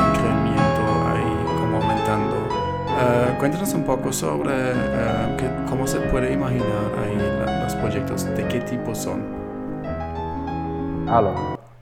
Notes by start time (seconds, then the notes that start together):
Already playing: C#2 C#5 G#5 E6
0.00 E3 C#4 G#4 E5 C#6
0.30 E3 C#4 G#4
0.57 E1 E2 C#5 G#5 C#6
0.87 E3 B3 G#4 C#5 G#5 C#6
1.20 E3 B3 G#4
1.47 E3 B3 G#4 B4 B5
1.81 A1 A5
1.89 G#5
1.97 A4 A5
2.18 C#3 C#4 F#4
2.50 F#1 B4 B5
2.87 C#3 C#4 F#4 A4 A5
3.22 G#1 G#5
3.27 G#4 D#5
3.65 C#3 C#4 D#4
4.02 G#1
4.41 D#3 C4 D#4
4.74 C#2 C#5
4.92 C#4 E5
5.08 E3 F#5
5.26 G#3
5.40 E3 E5
5.57 C#4
5.72 G#3
5.85 E3 C#5
6.00 C2 D#5
6.15 D#4
6.31 F#3
6.47 G#3
6.59 F#3 C5
6.77 D#4
6.94 G#3
7.09 F#3
7.15 C#2
7.19 C#5
7.36 E4
7.47 E3 F#5
7.65 G#3
7.78 F#1 E5
7.96 C#4
8.13 F#3
8.25 A3 C#5
8.43 G#1 D#5
8.61 G#4
8.78 D#3
8.98 C4
9.15 D#3
9.33 G#4
9.51 C4
9.68 D#3
9.84 E2 E5
10.00 G#4 G#5
10.15 E3 A5
10.35 C#4
10.47 E3 G#5
10.64 G#4
10.79 C#4
10.94 E3
11.07 F#1 F#5
11.26 F#4
11.37 D#3 B5